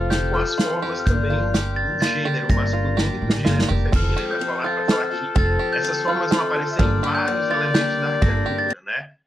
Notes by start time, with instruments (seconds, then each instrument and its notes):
Already playing: upright bass F1, steel-string acoustic guitar C4 F4 A4, five-string banjo F4, glockenspiel F6
0.10 steel-string acoustic guitar F3 C4 F4 A4, five-string banjo G4, glockenspiel G6, snare, closed hi-hat
0.34 steel-string acoustic guitar C4 F4 A4, glockenspiel F6
0.58 steel-string acoustic guitar F3 C4 F4 A4, five-string banjo F4, glockenspiel C6, snare, closed hi-hat
0.82 steel-string acoustic guitar F2, five-string banjo G4
1.00 glockenspiel F6
1.06 upright bass G1, steel-string acoustic guitar G2 D3 G3 A#3 D4 A#4, glockenspiel G6, kick, closed hi-hat
1.30 five-string banjo F4
1.53 steel-string acoustic guitar G3 A#3 D4 A#4, five-string banjo G4, snare, closed hi-hat
1.76 glockenspiel A6
2.01 steel-string acoustic guitar G3 A#3 D4 A#4, five-string banjo F4, glockenspiel A6, snare, closed hi-hat
2.25 five-string banjo G4
2.49 upright bass G1, steel-string acoustic guitar G2 D3 G3 A#3 D4 A#4, glockenspiel A#6, kick, closed hi-hat
2.73 five-string banjo F4
2.97 steel-string acoustic guitar G3 A#3 D4 A#4, five-string banjo G4, snare
3.22 upright bass A1
3.30 snare
3.45 upright bass G1, steel-string acoustic guitar G3 A#3 D4 A#4, five-string banjo F4, snare
3.61 snare
3.69 upright bass F1, five-string banjo G4
3.92 upright bass F1, steel-string acoustic guitar F3 C4 F4 A4, trumpet A4, five-string banjo A4, glockenspiel F6, kick, crash
4.17 five-string banjo G4, ride
4.31 glockenspiel G6
4.39 steel-string acoustic guitar F3 C4 F4 A4, ride
4.64 five-string banjo F4, glockenspiel A6
4.88 steel-string acoustic guitar F3 C4 F4 A4, five-string banjo A4, glockenspiel F6, snare, ride
5.12 steel-string acoustic guitar C4 F4 A4
5.35 upright bass F1, steel-string acoustic guitar F3 C4 F4 A4, five-string banjo A4, glockenspiel A6, kick, ride
5.59 five-string banjo G4
5.73 glockenspiel G6
5.83 steel-string acoustic guitar F3 C4 F4 A4, ride
6.08 five-string banjo F4, glockenspiel F6
6.30 steel-string acoustic guitar F3 C4 F4 A4, five-string banjo A4, glockenspiel C6, snare, ride
6.54 steel-string acoustic guitar C4 F4 A4
6.71 trumpet E5
6.78 upright bass G1, steel-string acoustic guitar G2 D3 G3 A#3 D4 A#4, five-string banjo A4, trumpet D5, glockenspiel F6, kick, ride
7.03 five-string banjo G4, ride
7.15 glockenspiel G6
7.26 steel-string acoustic guitar G3 A#3 D4 A#4, ride
7.51 five-string banjo F4, glockenspiel A6
7.74 steel-string acoustic guitar G3 A#3 D4 A#4, five-string banjo G4, glockenspiel G6, snare, ride
8.22 upright bass G1, steel-string acoustic guitar G2 D3 G3 A#3 D4 A#4, five-string banjo A4, glockenspiel A#6, kick, ride
8.46 five-string banjo G4
8.58 glockenspiel A6
8.68 steel-string acoustic guitar G3 A#3 D4